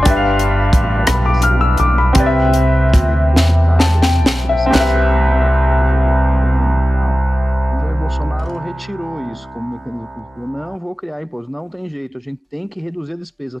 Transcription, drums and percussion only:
0, 0, Header, 1, 2, 480
1, 0, Start_track
1, 0, Key_signature, 0, "major"
1, 0, Tempo, 684151
1, 41, Time_signature, 6, 3, 24, 8
1, 1002, Tempo, 729927
1, 1482, Tempo, 781250
1, 1962, Tempo, 851064
1, 2442, Tempo, 950872
1, 2922, Tempo, 1010101
1, 5782, End_track
2, 0, Start_track
2, 0, Title_t, "Drums"
2, 39, Note_on_c, 9, 42, 81
2, 41, Note_on_c, 9, 36, 84
2, 109, Note_off_c, 9, 42, 0
2, 111, Note_off_c, 9, 36, 0
2, 276, Note_on_c, 9, 42, 41
2, 346, Note_off_c, 9, 42, 0
2, 511, Note_on_c, 9, 36, 75
2, 514, Note_on_c, 9, 42, 43
2, 581, Note_off_c, 9, 36, 0
2, 584, Note_off_c, 9, 42, 0
2, 750, Note_on_c, 9, 42, 72
2, 753, Note_on_c, 9, 37, 93
2, 820, Note_off_c, 9, 42, 0
2, 823, Note_off_c, 9, 37, 0
2, 995, Note_on_c, 9, 42, 44
2, 1062, Note_off_c, 9, 42, 0
2, 1230, Note_on_c, 9, 42, 35
2, 1296, Note_off_c, 9, 42, 0
2, 1476, Note_on_c, 9, 42, 76
2, 1480, Note_on_c, 9, 36, 86
2, 1538, Note_off_c, 9, 42, 0
2, 1541, Note_off_c, 9, 36, 0
2, 1714, Note_on_c, 9, 42, 41
2, 1775, Note_off_c, 9, 42, 0
2, 1959, Note_on_c, 9, 36, 71
2, 1963, Note_on_c, 9, 37, 29
2, 1963, Note_on_c, 9, 42, 42
2, 2016, Note_off_c, 9, 36, 0
2, 2019, Note_off_c, 9, 42, 0
2, 2020, Note_off_c, 9, 37, 0
2, 2201, Note_on_c, 9, 38, 45
2, 2258, Note_off_c, 9, 38, 0
2, 2446, Note_on_c, 9, 38, 57
2, 2496, Note_off_c, 9, 38, 0
2, 2561, Note_on_c, 9, 38, 55
2, 2611, Note_off_c, 9, 38, 0
2, 2679, Note_on_c, 9, 38, 72
2, 2730, Note_off_c, 9, 38, 0
2, 2926, Note_on_c, 9, 38, 74
2, 2974, Note_off_c, 9, 38, 0
2, 5782, End_track
0, 0, End_of_file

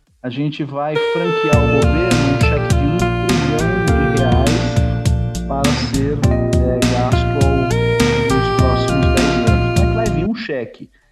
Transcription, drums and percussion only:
0, 0, Header, 1, 2, 480
1, 0, Start_track
1, 0, Key_signature, -2, "major"
1, 0, Tempo, 588235
1, 1248, Time_signature, 4, 2, 24, 8
1, 8378, End_track
2, 0, Start_track
2, 0, Title_t, "Drums"
2, 1248, Note_on_c, 9, 36, 100
2, 1248, Note_on_c, 9, 42, 74
2, 1330, Note_off_c, 9, 36, 0
2, 1330, Note_off_c, 9, 42, 0
2, 1485, Note_on_c, 9, 42, 66
2, 1489, Note_on_c, 9, 36, 90
2, 1567, Note_off_c, 9, 42, 0
2, 1570, Note_off_c, 9, 36, 0
2, 1723, Note_on_c, 9, 38, 111
2, 1726, Note_on_c, 9, 42, 91
2, 1805, Note_off_c, 9, 38, 0
2, 1808, Note_off_c, 9, 42, 0
2, 1965, Note_on_c, 9, 42, 57
2, 1967, Note_on_c, 9, 36, 76
2, 2047, Note_off_c, 9, 42, 0
2, 2048, Note_off_c, 9, 36, 0
2, 2205, Note_on_c, 9, 36, 87
2, 2205, Note_on_c, 9, 42, 87
2, 2287, Note_off_c, 9, 36, 0
2, 2287, Note_off_c, 9, 42, 0
2, 2444, Note_on_c, 9, 42, 57
2, 2525, Note_off_c, 9, 42, 0
2, 2685, Note_on_c, 9, 42, 79
2, 2688, Note_on_c, 9, 38, 106
2, 2766, Note_off_c, 9, 42, 0
2, 2769, Note_off_c, 9, 38, 0
2, 2927, Note_on_c, 9, 42, 69
2, 3009, Note_off_c, 9, 42, 0
2, 3163, Note_on_c, 9, 42, 73
2, 3166, Note_on_c, 9, 36, 97
2, 3244, Note_off_c, 9, 42, 0
2, 3248, Note_off_c, 9, 36, 0
2, 3403, Note_on_c, 9, 42, 65
2, 3485, Note_off_c, 9, 42, 0
2, 3525, Note_on_c, 9, 36, 79
2, 3607, Note_off_c, 9, 36, 0
2, 3645, Note_on_c, 9, 38, 116
2, 3648, Note_on_c, 9, 42, 87
2, 3727, Note_off_c, 9, 38, 0
2, 3729, Note_off_c, 9, 42, 0
2, 3888, Note_on_c, 9, 36, 74
2, 3890, Note_on_c, 9, 42, 60
2, 3969, Note_off_c, 9, 36, 0
2, 3971, Note_off_c, 9, 42, 0
2, 4125, Note_on_c, 9, 36, 90
2, 4126, Note_on_c, 9, 42, 86
2, 4207, Note_off_c, 9, 36, 0
2, 4207, Note_off_c, 9, 42, 0
2, 4365, Note_on_c, 9, 42, 59
2, 4446, Note_off_c, 9, 42, 0
2, 4605, Note_on_c, 9, 42, 81
2, 4608, Note_on_c, 9, 38, 101
2, 4687, Note_off_c, 9, 42, 0
2, 4690, Note_off_c, 9, 38, 0
2, 4849, Note_on_c, 9, 42, 72
2, 4930, Note_off_c, 9, 42, 0
2, 5088, Note_on_c, 9, 36, 105
2, 5090, Note_on_c, 9, 42, 74
2, 5170, Note_off_c, 9, 36, 0
2, 5171, Note_off_c, 9, 42, 0
2, 5327, Note_on_c, 9, 42, 63
2, 5330, Note_on_c, 9, 36, 95
2, 5409, Note_off_c, 9, 42, 0
2, 5412, Note_off_c, 9, 36, 0
2, 5567, Note_on_c, 9, 38, 110
2, 5570, Note_on_c, 9, 42, 88
2, 5649, Note_off_c, 9, 38, 0
2, 5652, Note_off_c, 9, 42, 0
2, 5808, Note_on_c, 9, 42, 61
2, 5809, Note_on_c, 9, 36, 80
2, 5890, Note_off_c, 9, 36, 0
2, 5890, Note_off_c, 9, 42, 0
2, 6047, Note_on_c, 9, 36, 85
2, 6049, Note_on_c, 9, 42, 87
2, 6128, Note_off_c, 9, 36, 0
2, 6130, Note_off_c, 9, 42, 0
2, 6289, Note_on_c, 9, 42, 60
2, 6371, Note_off_c, 9, 42, 0
2, 6525, Note_on_c, 9, 42, 81
2, 6528, Note_on_c, 9, 38, 96
2, 6607, Note_off_c, 9, 42, 0
2, 6610, Note_off_c, 9, 38, 0
2, 6770, Note_on_c, 9, 42, 65
2, 6851, Note_off_c, 9, 42, 0
2, 7007, Note_on_c, 9, 36, 104
2, 7007, Note_on_c, 9, 42, 75
2, 7089, Note_off_c, 9, 36, 0
2, 7089, Note_off_c, 9, 42, 0
2, 7247, Note_on_c, 9, 42, 62
2, 7328, Note_off_c, 9, 42, 0
2, 7367, Note_on_c, 9, 36, 84
2, 7448, Note_off_c, 9, 36, 0
2, 7485, Note_on_c, 9, 38, 112
2, 7488, Note_on_c, 9, 42, 88
2, 7567, Note_off_c, 9, 38, 0
2, 7570, Note_off_c, 9, 42, 0
2, 7728, Note_on_c, 9, 36, 80
2, 7729, Note_on_c, 9, 42, 59
2, 7810, Note_off_c, 9, 36, 0
2, 7811, Note_off_c, 9, 42, 0
2, 7967, Note_on_c, 9, 36, 82
2, 7970, Note_on_c, 9, 42, 83
2, 8049, Note_off_c, 9, 36, 0
2, 8051, Note_off_c, 9, 42, 0
2, 8208, Note_on_c, 9, 42, 59
2, 8290, Note_off_c, 9, 42, 0
2, 8378, End_track
0, 0, End_of_file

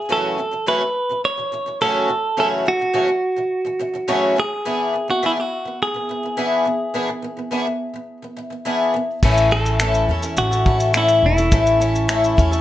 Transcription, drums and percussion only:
0, 0, Header, 1, 2, 480
1, 0, Start_track
1, 0, Key_signature, 3, "major"
1, 0, Tempo, 571429
1, 82, Time_signature, 4, 2, 24, 8
1, 10585, End_track
2, 0, Start_track
2, 0, Title_t, "Drums"
2, 7751, Note_on_c, 9, 36, 92
2, 7752, Note_on_c, 9, 49, 89
2, 7835, Note_off_c, 9, 36, 0
2, 7836, Note_off_c, 9, 49, 0
2, 7873, Note_on_c, 9, 82, 48
2, 7957, Note_off_c, 9, 82, 0
2, 8112, Note_on_c, 9, 82, 45
2, 8196, Note_off_c, 9, 82, 0
2, 8230, Note_on_c, 9, 26, 92
2, 8230, Note_on_c, 9, 82, 59
2, 8314, Note_off_c, 9, 26, 0
2, 8314, Note_off_c, 9, 82, 0
2, 8354, Note_on_c, 9, 82, 50
2, 8438, Note_off_c, 9, 82, 0
2, 8590, Note_on_c, 9, 82, 48
2, 8674, Note_off_c, 9, 82, 0
2, 8708, Note_on_c, 9, 82, 70
2, 8792, Note_off_c, 9, 82, 0
2, 8839, Note_on_c, 9, 82, 46
2, 8923, Note_off_c, 9, 82, 0
2, 8955, Note_on_c, 9, 36, 86
2, 9039, Note_off_c, 9, 36, 0
2, 9072, Note_on_c, 9, 82, 52
2, 9156, Note_off_c, 9, 82, 0
2, 9188, Note_on_c, 9, 82, 64
2, 9191, Note_on_c, 9, 26, 99
2, 9272, Note_off_c, 9, 82, 0
2, 9275, Note_off_c, 9, 26, 0
2, 9311, Note_on_c, 9, 26, 34
2, 9312, Note_on_c, 9, 82, 44
2, 9395, Note_off_c, 9, 26, 0
2, 9396, Note_off_c, 9, 82, 0
2, 9559, Note_on_c, 9, 82, 49
2, 9643, Note_off_c, 9, 82, 0
2, 9674, Note_on_c, 9, 82, 73
2, 9676, Note_on_c, 9, 36, 105
2, 9758, Note_off_c, 9, 82, 0
2, 9760, Note_off_c, 9, 36, 0
2, 9799, Note_on_c, 9, 82, 51
2, 9883, Note_off_c, 9, 82, 0
2, 9923, Note_on_c, 9, 82, 54
2, 10007, Note_off_c, 9, 82, 0
2, 10041, Note_on_c, 9, 82, 45
2, 10125, Note_off_c, 9, 82, 0
2, 10156, Note_on_c, 9, 26, 99
2, 10156, Note_on_c, 9, 82, 57
2, 10240, Note_off_c, 9, 26, 0
2, 10240, Note_off_c, 9, 82, 0
2, 10282, Note_on_c, 9, 82, 43
2, 10366, Note_off_c, 9, 82, 0
2, 10400, Note_on_c, 9, 36, 79
2, 10405, Note_on_c, 9, 82, 40
2, 10484, Note_off_c, 9, 36, 0
2, 10489, Note_off_c, 9, 82, 0
2, 10524, Note_on_c, 9, 82, 50
2, 10585, Note_off_c, 9, 82, 0
2, 10585, End_track
0, 0, End_of_file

